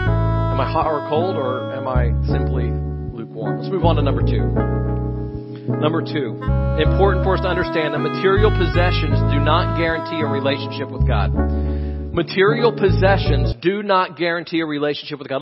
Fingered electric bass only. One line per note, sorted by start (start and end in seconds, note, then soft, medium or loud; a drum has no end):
0.06 0.77 A1 medium
0.82 muted fingered electric bass stroke soft
1.95 2.28 C#2 medium
2.32 3.03 D2 medium
3.08 muted fingered electric bass stroke soft
3.84 4.17 A1 medium
4.21 4.54 A#1 medium
4.58 5.29 B1 medium
5.34 muted fingered electric bass stroke soft
6.48 6.81 C2 medium
6.85 7.56 C#2 medium
7.62 muted fingered electric bass stroke soft
8.37 8.70 G#1 medium
8.75 9.08 G#1 medium
9.12 9.83 A1 loud
9.88 muted fingered electric bass stroke soft
11.00 11.33 C#2 medium
11.37 12.08 D2 medium
12.14 muted fingered electric bass stroke soft
12.89 13.22 A1 medium
13.27 13.52 A#1 medium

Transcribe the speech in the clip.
Am I hot or cold or am I simply lukewarm? Let's move on to number two. Number two, important for us to understand that material possessions do not guarantee a relationship with God. Material possessions do not guarantee a relationship with God.